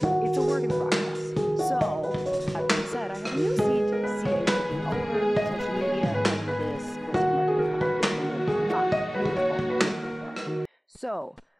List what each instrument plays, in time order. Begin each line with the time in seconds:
0.01 808-style bass D#1, tine electric piano D#3 D#4 F#4 A#4, felt piano F#4, kick, closed hi-hat
0.25 closed hi-hat
0.33 808-style bass A#1, felt piano G#4, closed hi-hat
0.40 closed hi-hat
0.48 felt piano A#4, closed hi-hat
0.70 808-style bass D#1, felt piano B4, kick, closed hi-hat
0.92 felt piano A#4, snare, clap
1.15 closed hi-hat
1.36 808-style bass A#1, felt piano G#4, kick, closed hi-hat
1.59 felt piano F#4, closed hi-hat
1.81 808-style bass D#1, felt piano D#5, kick, closed hi-hat
2.03 felt piano B4, closed hi-hat
2.11 808-style bass D#1, kick, closed hi-hat
2.18 closed hi-hat
2.25 felt piano C#5, closed hi-hat
2.33 808-style bass F#1, closed hi-hat
2.40 closed hi-hat
2.48 808-style bass D#1, kick, closed hi-hat
2.59 felt piano B4
2.70 felt piano A#4, snare, clap
2.92 felt piano A#4
3.03 808-style bass F#1
3.14 closed hi-hat
3.25 cross-stick
3.35 tine electric piano D#3 D#4 F#4 A#4, open hi-hat
3.57 808-style bass G#1, string section D#3 G#3 B3 G#4, tine electric piano G#3 G#4 B4 D#5, felt piano G#4, kick
3.92 felt piano A#4
4.03 808-style bass F#1, felt piano B4
4.14 808-style bass G#1
4.25 808-style bass G#1, felt piano C#5, kick
4.48 felt piano B4, snare, clap
4.70 808-style bass D#3
4.92 808-style bass D#2, felt piano A#4, kick
5.14 felt piano G#4
5.36 808-style bass G#1, felt piano D#5, kick
5.59 felt piano B4
5.81 felt piano C#5
6.03 808-style bass G#2, kick
6.14 felt piano B4
6.25 felt piano A#4, snare, clap
6.48 felt piano B4
7.12 808-style bass D#1, tine electric piano D#3 D#4 F#4 A#4, string section F#3 A#3 F#4, felt piano F#4, kick
7.48 808-style bass A#1, felt piano G#4
7.59 felt piano A#4
7.81 808-style bass D#1, felt piano B4, kick
8.03 felt piano A#4, snare, clap
8.48 808-style bass A#1, felt piano G#4, kick
8.70 felt piano F#4
8.92 808-style bass D#1, felt piano D#5, kick
9.14 felt piano B4
9.26 808-style bass D#1, kick
9.36 felt piano C#5
9.48 808-style bass F#1
9.59 808-style bass D#1, kick
9.70 felt piano B4
9.81 felt piano A#4, snare, clap
10.03 felt piano A#4
10.36 cross-stick
10.46 tine electric piano D#3 D#4 F#4 A#4